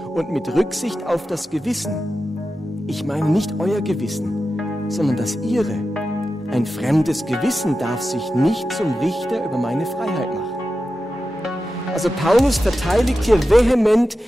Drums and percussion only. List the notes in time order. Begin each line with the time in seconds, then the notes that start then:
12.39 kick, closed hi-hat, crash
12.56 kick, snare, closed hi-hat
12.65 snare
12.73 snare, closed hi-hat
12.90 closed hi-hat
12.99 closed hi-hat
13.07 closed hi-hat
13.16 closed hi-hat
13.24 closed hi-hat
13.42 snare, closed hi-hat
13.50 kick, cross-stick
13.59 closed hi-hat
13.66 cross-stick, snare